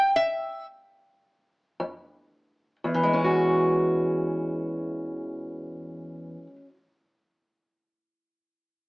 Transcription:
Already playing: resonator guitar played with a steel bar G5
0.16 resonator guitar played with a steel bar E5
1.80 steel-string acoustic guitar F2
2.84 steel-string acoustic guitar E2
2.94 steel-string acoustic guitar E3
3.03 steel-string acoustic guitar G#3
3.13 steel-string acoustic guitar C#4
3.24 steel-string acoustic guitar F#4

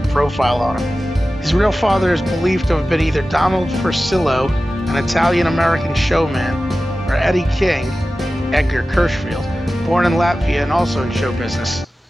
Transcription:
Already playing: analog synth pad A5 D6
0.02 fingered electric bass G1, clean electric guitar G2 D3 F3, twelve-string acoustic guitar D4, vibraphone A4, analog synth pad C5 F5, kick, floor tom, tambourine
0.07 clean electric guitar C4 D4 A4
0.41 fingered electric bass G1, twelve-string acoustic guitar C4, tambourine
0.78 fingered electric bass G1, twelve-string acoustic guitar C4, snare, tambourine
1.15 fingered electric bass G1, twelve-string acoustic guitar D4, kick, floor tom, tambourine
1.51 fingered electric bass G1, clean electric guitar F3 C4 D4, twelve-string acoustic guitar D4, kick
1.56 clean electric guitar A4
1.88 fingered electric bass G1, twelve-string acoustic guitar A#3, tambourine
2.08 floor tom
2.26 fingered electric bass G1, clean electric guitar F3 C4 D4, twelve-string acoustic guitar C4, snare, tambourine
2.30 clean electric guitar A4
2.45 floor tom
2.64 fingered electric bass F1, twelve-string acoustic guitar D4, vibraphone G4, kick, floor tom, tambourine
2.89 vibraphone C5
2.99 fingered electric bass G1, clean electric guitar G2 D3 G3, analog synth pad A#3 G5, twelve-string acoustic guitar D4, kick, floor tom, tambourine
3.04 clean electric guitar A#3 D4 A4
3.10 vibraphone D5
3.37 fingered electric bass G1, twelve-string acoustic guitar C4, tambourine
3.56 floor tom
3.74 fingered electric bass G1, twelve-string acoustic guitar A#3, snare, tambourine
4.12 fingered electric bass G1, twelve-string acoustic guitar D4, vibraphone F4, floor tom, tambourine
4.38 vibraphone C5
4.48 fingered electric bass G1, clean electric guitar G3 A#3 D4, twelve-string acoustic guitar D4, kick
4.53 clean electric guitar A4
4.60 vibraphone D5
4.85 fingered electric bass G1, twelve-string acoustic guitar A#3, tambourine
5.05 floor tom
5.22 fingered electric bass G1, clean electric guitar G3 A#3 D4, twelve-string acoustic guitar C4, snare, tambourine
5.27 clean electric guitar A4
5.42 floor tom
5.60 fingered electric bass F1, twelve-string acoustic guitar D4, tambourine
5.95 fingered electric bass G1, clean electric guitar G2 D3 F3, twelve-string acoustic guitar D4, analog synth pad C5 F5, kick, floor tom, tambourine
6.01 clean electric guitar C4 D4 A4
6.34 fingered electric bass G1, twelve-string acoustic guitar C4, tambourine
6.52 floor tom
6.70 fingered electric bass G1, twelve-string acoustic guitar C4, snare, tambourine
7.08 fingered electric bass G1, twelve-string acoustic guitar D4, kick, floor tom, tambourine
7.43 fingered electric bass G1, clean electric guitar F3 C4, twelve-string acoustic guitar D4, kick
7.47 clean electric guitar D4 A4
7.82 fingered electric bass G1, twelve-string acoustic guitar A#3, tambourine
8.01 floor tom
8.18 fingered electric bass G1, clean electric guitar F3 C4 D4, twelve-string acoustic guitar C4, vibraphone G4, snare, tambourine
8.23 clean electric guitar A4
8.38 floor tom
8.56 fingered electric bass F1, twelve-string acoustic guitar D4, kick, tambourine
8.93 fingered electric bass G1, clean electric guitar G2 D3 G3 A#3 D4 A4, analog synth pad A#3 G5 D6, twelve-string acoustic guitar D4, kick, floor tom, tambourine
9.30 fingered electric bass G1, twelve-string acoustic guitar C4, tambourine
9.50 floor tom
9.66 fingered electric bass G1, twelve-string acoustic guitar A#3, snare, tambourine
10.03 fingered electric bass G1, clean electric guitar A#3 D4 A4, twelve-string acoustic guitar D4, vibraphone F4, floor tom, tambourine
10.08 clean electric guitar G3
10.40 fingered electric bass G1, clean electric guitar G3 A#3 D4, twelve-string acoustic guitar D4, kick
10.45 clean electric guitar A4
10.78 fingered electric bass G1, twelve-string acoustic guitar A#3, tambourine
10.97 floor tom
11.14 fingered electric bass G1, clean electric guitar G3 A#3 D4, twelve-string acoustic guitar C4, snare, tambourine
11.19 clean electric guitar A4
11.34 floor tom
11.52 fingered electric bass F1, twelve-string acoustic guitar D4, tambourine

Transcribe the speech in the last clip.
profile on him. His real father is believed to have been either Donald Furcillo, an Italian American showman, or Eddie King, Edgar Kirschfeld, born in Latvia and also in show business.